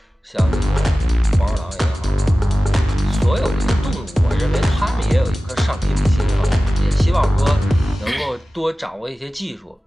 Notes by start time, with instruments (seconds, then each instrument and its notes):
0.38 detuned saw bass G1, kick, closed hi-hat, shaker
0.53 cross-stick, closed hi-hat, shaker
0.62 detuned saw bass G1, open hi-hat
0.77 cross-stick, clap, shaker
0.86 kick, clap, closed hi-hat, shaker
1.00 detuned saw bass A#1, closed hi-hat, shaker
1.09 open hi-hat
1.24 detuned saw bass G#1, closed hi-hat, shaker
1.33 kick, closed hi-hat, shaker
1.48 detuned saw bass G1, closed hi-hat, shaker
1.57 open hi-hat
1.71 closed hi-hat, shaker
1.80 kick, clap, closed hi-hat, shaker
1.95 closed hi-hat, shaker
2.04 detuned saw bass G1, open hi-hat
2.18 closed hi-hat, shaker
2.27 detuned saw bass G1, kick, closed hi-hat, shaker
2.42 cross-stick, closed hi-hat, shaker
2.51 open hi-hat
2.66 detuned saw bass G1, cross-stick, shaker
2.75 kick, clap, closed hi-hat, shaker
2.89 clap, closed hi-hat, shaker
2.98 open hi-hat
3.13 detuned saw bass G#1, closed hi-hat, shaker
3.22 kick, closed hi-hat, shaker
3.36 detuned saw bass G1, closed hi-hat, shaker
3.46 detuned saw bass G1, cross-stick, open hi-hat
3.60 closed hi-hat, shaker
3.69 kick, clap, closed hi-hat, shaker
3.84 detuned saw bass G1, closed hi-hat, shaker
3.93 open hi-hat
4.07 closed hi-hat, shaker
4.16 detuned saw bass G1, kick, closed hi-hat, shaker
4.31 cross-stick, closed hi-hat, shaker
4.40 detuned saw bass G1, open hi-hat
4.54 cross-stick, clap, shaker
4.64 kick, clap, closed hi-hat, shaker
4.78 detuned saw bass A#1, closed hi-hat, shaker
4.87 open hi-hat
5.02 detuned saw bass G#1, closed hi-hat, shaker
5.11 kick, closed hi-hat, shaker
5.25 detuned saw bass G1, closed hi-hat, shaker
5.35 open hi-hat
5.49 closed hi-hat, shaker
5.58 kick, clap, closed hi-hat, shaker
5.73 closed hi-hat, shaker
5.82 detuned saw bass G1, open hi-hat
5.96 closed hi-hat, shaker
6.05 detuned saw bass G1, kick, closed hi-hat, shaker
6.20 cross-stick, closed hi-hat, shaker
6.29 open hi-hat
6.44 detuned saw bass G1, cross-stick, shaker
6.53 kick, clap, closed hi-hat, shaker
6.67 clap, closed hi-hat, shaker
6.76 open hi-hat
6.91 detuned saw bass G1, closed hi-hat, shaker
7.00 kick, closed hi-hat, shaker
7.14 detuned saw bass G1, closed hi-hat, shaker
7.23 cross-stick, open hi-hat
7.38 detuned saw bass G1, closed hi-hat, shaker
7.47 kick, clap, closed hi-hat, shaker
7.62 detuned saw bass G2, closed hi-hat, shaker
7.71 detuned saw bass G1, kick, crash